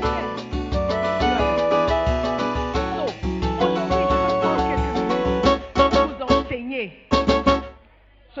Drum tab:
RD |x-xxx-xxx-xxx-xx|x-xxx-xxx-xxx-xx|----------------|
SD |r-r-rr-r-r-r-rr-|r-r-rr-r-r-r-rr-|o-oo-o----ooo---|
BD |o--oo--oo--oo--o|o--oo--oo--oo--o|o-oo-o----ooo---|